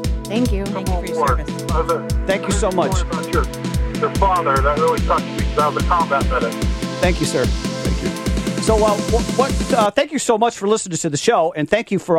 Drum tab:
HH |x-x-x-x-x-x-x--x|x-x-x-x-x-x-x--x|xxx-x-x-x-x-x--x|x-x-x-o-x-x-x--x|
SD |o--o--o-o-----o-|o-----o-o--o--o-|o--o--o-o-----o-|o-o-o-o-o-o-o-o-|
BD |o---o---o---o---|o---o---o---o---|o---o---o---o---|o---o---o---o---|

HH |x-x-x-o-x-x-x--x|x-x-x-o-x-x-x--x|
SD |o-o-o-o-o-o-o-o-|oooooooooooooooo|
BD |o---o---o---o---|o---o---o---o---|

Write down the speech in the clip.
Thank you. Thank you for your War. service. A, Thank you so much. About your, your father, that really touched me because I was a combat medic. Thank you, sir. Thank you. So, uh, what? what uh, thank you so much for listening to the show, and thank you for